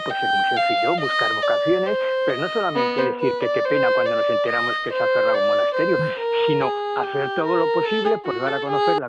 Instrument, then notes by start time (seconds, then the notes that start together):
violin
0.10 G5
0.56 F5
1.00 D#5
1.42 D5
1.86 C5
2.29 D#5
2.75 B3
2.98 C5
3.20 B4
3.43 D5
3.65 C5
4.06 D5
4.48 D#5
4.92 C5
5.34 D5
5.74 C5
6.19 A#4
6.61 G#4
7.03 G4
7.44 A#4
7.85 A4
8.05 G#4
8.25 F#4
8.47 A4
8.68 G#4